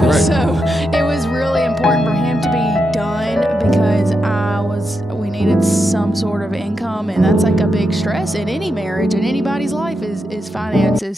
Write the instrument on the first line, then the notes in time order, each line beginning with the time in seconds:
grand piano
0.00 E2 D#3 E3 G#3
0.62 E5
0.94 D#5
1.55 E5
1.83 C#3 E3 D#5 G#5
2.43 F#5
2.75 E5
3.27 C#5
3.36 B4 D5
3.63 G#2 F#3
3.67 B3 D4
5.40 G2 F3
5.45 A3 B3
5.50 E4
7.16 F#2 E3
7.23 G#3 A3
8.96 F#3 A3
10.73 B2 G3 A3 D4 D#4